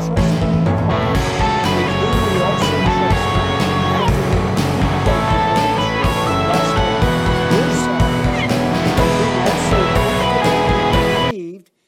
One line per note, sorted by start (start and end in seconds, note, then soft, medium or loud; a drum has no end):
0.00 0.13 A1 medium
0.00 0.15 A2 medium
0.00 0.15 E3 medium
0.00 0.11 E4 medium
0.00 0.12 A4 medium
0.00 0.12 E5 medium
0.16 0.36 A1 medium
0.16 0.39 A2 medium
0.16 0.39 E3 medium
0.16 0.36 E4 medium
0.16 0.36 A4 medium
0.16 0.36 C#5 loud
0.16 kick loud
0.16 snare medium
0.30 snare soft
0.40 0.61 A1 medium
0.40 0.64 A2 medium
0.40 0.64 E3 medium
0.40 0.61 E4 medium
0.40 0.61 A4 medium
0.40 0.61 E5 medium
0.40 kick medium
0.54 kick soft
0.65 0.85 A1 medium
0.65 0.88 A2 medium
0.65 0.88 E3 medium
0.65 0.85 E4 medium
0.65 0.86 A4 medium
0.65 0.86 C#5 loud
0.65 mid tom medium
0.78 mid tom medium
0.89 1.10 F1 medium
0.89 1.13 A2 medium
0.89 1.13 E3 medium
0.89 1.14 A3 medium
0.89 1.10 E4 medium
0.89 1.10 A4 medium
0.89 1.10 C#5 medium
0.89 floor tom medium
1.03 floor tom medium
1.12 1.31 F#1 medium
1.12 2.84 F#2 medium
1.12 2.84 C#3 medium
1.12 2.85 F#3 medium
1.12 2.86 A3 medium
1.12 2.85 C#4 medium
1.12 2.84 F#4 medium
1.12 kick loud
1.12 crash medium
1.39 1.56 C#2 medium
1.39 1.65 A4 medium
1.39 kick medium
1.63 1.81 F#1 loud
1.63 1.90 B4 medium
1.63 snare loud
1.63 open hi-hat medium
1.87 2.05 F#1 medium
1.87 2.60 F#2 medium
1.87 2.61 C#3 medium
1.87 2.61 F#3 medium
1.87 2.63 A3 medium
1.87 2.64 C#4 medium
1.87 2.60 F#4 medium
1.87 2.35 C#5 loud
2.13 2.29 F#1 medium
2.13 kick loud
2.13 open hi-hat medium
2.36 2.54 E1 medium
2.36 2.59 C#5 medium
2.61 2.78 F#1 medium
2.61 3.09 F#2 medium
2.61 3.10 C#3 medium
2.61 3.10 F#3 medium
2.61 3.12 A3 medium
2.61 3.12 C#4 medium
2.61 3.11 F#4 medium
2.61 2.87 B4 medium
2.61 snare loud
2.61 open hi-hat medium
2.85 3.03 F#1 medium
2.85 3.09 F#2 medium
2.85 3.10 C#3 medium
2.85 3.10 F#3 medium
2.85 3.12 A3 medium
2.85 3.12 C#4 medium
2.85 3.09 F#4 medium
2.85 3.10 A4 medium
2.85 kick medium
3.10 3.27 F#1 medium
3.10 4.80 F#2 medium
3.10 4.81 C#3 medium
3.10 4.81 F#3 medium
3.10 4.81 A3 medium
3.10 4.80 C#4 loud
3.10 4.79 F#4 medium
3.10 4.06 C#5 medium
3.10 kick loud
3.10 open hi-hat soft
3.35 3.51 F#1 medium
3.35 kick medium
3.60 3.93 F#1 medium
3.60 snare loud
3.60 open hi-hat soft
3.83 4.57 F#2 medium
3.83 4.57 C#3 medium
3.83 4.57 F#3 medium
3.83 4.56 A3 medium
3.83 4.56 C#4 medium
3.83 4.56 F#4 medium
4.08 4.25 F#1 medium
4.08 kick loud
4.08 open hi-hat medium
4.33 4.49 F#1 medium
4.33 kick medium
4.57 4.74 F#1 medium
4.57 5.05 F#2 medium
4.57 5.05 C#3 medium
4.57 5.05 F#3 medium
4.57 5.05 A3 medium
4.57 5.06 C#4 medium
4.57 5.07 F#4 medium
4.57 snare loud
4.57 open hi-hat medium
4.80 4.98 F#1 medium
4.80 5.06 F#2 medium
4.80 5.04 C#3 medium
4.80 5.05 F#3 medium
4.80 5.05 A3 medium
4.80 5.05 C#4 medium
4.80 5.04 F#4 medium
4.80 kick medium
5.05 5.22 A1 medium
5.05 6.76 A2 medium
5.05 6.79 E3 medium
5.05 6.77 A3 medium
5.05 6.76 C#4 medium
5.05 5.26 E4 loud
5.05 5.26 A4 loud
5.05 6.75 A4 medium
5.05 5.26 C#5 loud
5.05 kick loud
5.05 open hi-hat medium
5.28 5.48 E1 medium
5.28 5.51 E4 medium
5.28 5.78 A4 medium
5.28 5.51 A4 medium
5.28 5.51 C#5 loud
5.28 kick medium
5.55 5.72 A1 medium
5.55 5.75 E4 medium
5.55 5.76 A4 medium
5.55 5.76 C#5 medium
5.55 snare loud
5.55 open hi-hat medium
5.78 5.96 A1 medium
5.78 6.50 A2 medium
5.78 6.52 E3 medium
5.78 6.52 A3 medium
5.78 6.52 C#4 medium
5.78 6.00 E4 medium
5.78 6.51 A4 medium
5.78 6.00 A4 medium
5.78 6.04 B4 medium
5.78 6.00 C#5 medium
6.02 6.21 A1 medium
6.02 6.24 E4 medium
6.02 6.25 A4 medium
6.02 6.27 C#5 medium
6.02 kick loud
6.02 open hi-hat medium
6.06 6.25 B4 medium
6.27 6.45 F#1 medium
6.27 6.49 E4 medium
6.27 6.49 A4 medium
6.27 6.49 B4 medium
6.27 6.50 E5 medium
6.51 6.70 A1 medium
6.51 7.00 A2 medium
6.51 7.03 E3 medium
6.51 7.01 A3 medium
6.51 7.01 C#4 medium
6.51 6.72 E4 medium
6.51 6.73 A4 medium
6.51 7.01 A4 medium
6.51 6.73 C#5 loud
6.51 6.78 E5 loud
6.51 snare loud
6.51 open hi-hat medium
6.76 6.94 A1 loud
6.76 7.01 A2 medium
6.76 7.01 E3 medium
6.76 7.01 A3 medium
6.76 7.01 C#4 medium
6.76 6.98 E4 medium
6.76 7.00 A4 medium
6.76 6.98 C#5 medium
6.76 8.44 F#5 loud
6.76 kick medium
7.00 7.19 E1 medium
7.00 8.71 E2 medium
7.00 8.72 B2 medium
7.00 8.72 E3 medium
7.00 8.72 B3 medium
7.00 7.21 E4 loud
7.00 8.72 E4 medium
7.00 7.22 F#4 medium
7.00 8.71 F#4 medium
7.00 7.22 B4 loud
7.00 kick loud
7.00 open hi-hat medium
7.25 7.43 E1 medium
7.25 7.46 E4 loud
7.25 7.46 F#4 medium
7.25 7.46 B4 loud
7.25 kick medium
7.50 7.83 E1 loud
7.50 7.71 E4 medium
7.50 7.71 F#4 medium
7.50 7.71 B4 loud
7.50 snare loud
7.50 open hi-hat soft
7.75 8.47 E2 medium
7.75 8.47 B2 medium
7.75 8.48 E3 medium
7.75 8.48 B3 medium
7.75 7.95 E4 medium
7.75 8.48 E4 medium
7.75 8.48 F#4 medium
7.75 7.96 F#4 medium
7.75 7.96 B4 medium
8.00 8.16 E1 medium
8.00 8.20 E4 medium
8.00 8.20 F#4 medium
8.00 8.20 B4 loud
8.00 kick loud
8.00 open hi-hat medium
8.24 8.41 E1 medium
8.24 8.45 E4 medium
8.24 8.45 F#4 medium
8.24 8.45 D5 loud
8.24 kick medium
8.48 8.66 E1 medium
8.48 8.96 E2 medium
8.48 8.96 B2 medium
8.48 8.97 E3 medium
8.48 8.97 B3 medium
8.48 8.69 E4 loud
8.48 8.97 E4 medium
8.48 8.69 F#4 loud
8.48 8.98 F#4 medium
8.48 8.69 C#5 loud
8.48 snare loud
8.48 open hi-hat medium
8.72 8.97 E1 loud
8.72 8.96 E2 medium
8.72 8.96 B2 medium
8.72 8.97 E3 medium
8.72 8.97 B3 medium
8.72 8.97 E4 medium
8.72 8.93 E4 medium
8.72 8.96 F#4 medium
8.72 8.93 F#4 medium
8.72 8.94 B4 medium
8.72 snare medium
8.86 snare medium
8.97 9.18 E1 medium
8.97 9.95 E2 medium
8.97 9.47 B2 medium
8.97 9.25 E3 medium
8.97 11.31 G#3 medium
8.97 9.24 G#3 medium
8.97 11.31 B3 medium
8.97 9.23 B3 medium
8.97 11.31 E4 medium
8.97 9.18 E4 loud
8.97 9.21 E4 medium
8.97 9.18 G#4 loud
8.97 11.31 B4 medium
8.97 9.18 B4 loud
8.97 kick loud
8.97 crash loud
8.97 cowbell medium
9.22 9.43 E1 loud
9.22 9.45 E3 medium
9.22 9.46 G#3 medium
9.22 9.47 B3 medium
9.22 9.48 E4 medium
9.22 9.42 E4 medium
9.22 9.43 G#4 medium
9.22 9.43 B4 loud
9.45 9.67 E1 medium
9.45 9.97 E3 medium
9.45 9.96 G#3 medium
9.45 9.97 B3 medium
9.45 9.66 E4 medium
9.45 9.98 E4 medium
9.45 9.66 G#4 medium
9.45 9.67 B4 loud
9.45 snare loud
9.45 open hi-hat medium
9.45 cowbell medium
9.71 9.91 E1 loud
9.71 10.92 E2 medium
9.71 10.93 B2 medium
9.71 10.96 E3 medium
9.71 9.91 E4 medium
9.71 9.91 G#4 medium
9.71 9.91 C#5 medium
9.71 9.95 E5 loud
9.71 kick medium
9.95 10.36 B1 medium
9.95 10.45 E2 medium
9.95 10.45 B2 loud
9.95 10.22 E3 loud
9.95 10.20 G#3 medium
9.95 10.19 B3 loud
9.95 10.15 E4 medium
9.95 10.19 E4 loud
9.95 10.16 G#4 loud
9.95 10.16 B4 loud
9.95 10.21 C#5 medium
9.95 kick medium
9.95 open hi-hat medium
9.95 cowbell medium
10.19 10.44 E3 medium
10.19 10.44 G#3 medium
10.19 10.45 B3 medium
10.19 10.47 E4 medium
10.19 10.40 E4 medium
10.19 10.40 G#4 medium
10.19 10.41 B4 medium
10.19 10.40 B4 medium
10.19 cowbell medium
10.42 10.71 E3 medium
10.42 10.70 G#3 medium
10.42 10.65 E4 medium
10.42 10.67 G#4 medium
10.42 10.65 G#4 medium
10.42 10.65 B4 medium
10.42 snare loud
10.42 open hi-hat medium
10.42 cowbell medium
10.46 10.66 E1 medium
10.46 10.69 B3 medium
10.46 10.68 E4 medium
10.68 10.89 E1 medium
10.68 10.94 E3 soft
10.68 10.93 G#3 medium
10.68 10.94 B3 medium
10.68 10.95 E4 medium
10.68 10.89 E4 medium
10.68 10.91 G#4 medium
10.68 10.89 G#4 medium
10.68 10.90 B4 medium
10.68 kick medium
10.92 11.31 E1 medium
10.92 11.31 E2 medium
10.92 11.31 B2 medium
10.92 11.20 E3 medium
10.92 11.18 G#3 medium
10.92 11.17 B3 loud
10.92 11.13 E4 loud
10.92 11.17 E4 loud
10.92 11.14 G#4 loud
10.92 11.15 B4 loud
10.92 11.14 B4 loud
10.92 kick loud
10.92 open hi-hat medium
10.92 cowbell loud
11.17 11.31 E3 medium
11.17 11.31 G#3 medium
11.17 11.31 B3 medium
11.17 11.31 E4 medium
11.17 11.31 G#4 medium
11.17 11.31 B4 medium